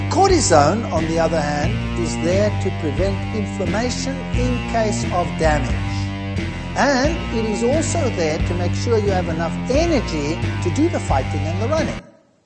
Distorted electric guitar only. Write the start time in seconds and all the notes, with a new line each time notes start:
Already playing: G2
0.28 G2
0.96 F2
1.63 A#2
2.31 G2
2.97 G2
3.65 F2
4.34 A#2
5.03 F2
5.44 A#2
5.68 G2
6.36 F2
7.04 A#2
7.72 G2
8.40 G2
9.06 F2
9.74 A#2
10.42 G2
11.09 G2
11.76 F2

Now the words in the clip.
cortisone, on the other hand, is there to prevent inflammation in case of damage. And it is also there to make sure you have enough energy to do the fighting and the running.